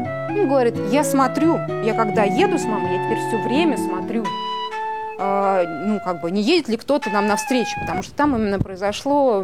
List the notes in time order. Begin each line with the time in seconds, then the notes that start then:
0.05 C#3 E5
0.28 E4 G#5
0.74 E3 C#4 B4
0.98 E4 C#5
1.20 C#4 E5
1.43 D#3
1.68 F#4 D#5
1.90 F#5
2.14 F#3 B3 F#5
2.38 F#4 G#5
2.61 B3 A5
2.84 C#3
3.08 E4
3.54 F#3 A3
3.78 E4
4.02 A3
4.24 B5
4.71 A5
5.18 F#5
5.42 F5
7.01 A5
7.46 G#5
7.92 F#5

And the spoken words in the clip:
Он говорит, я смотрю, я когда еду с мамой, я теперь все время смотрю а, ну, как бы, не едет ли кто-то нам навстречу, потому что там именно произошло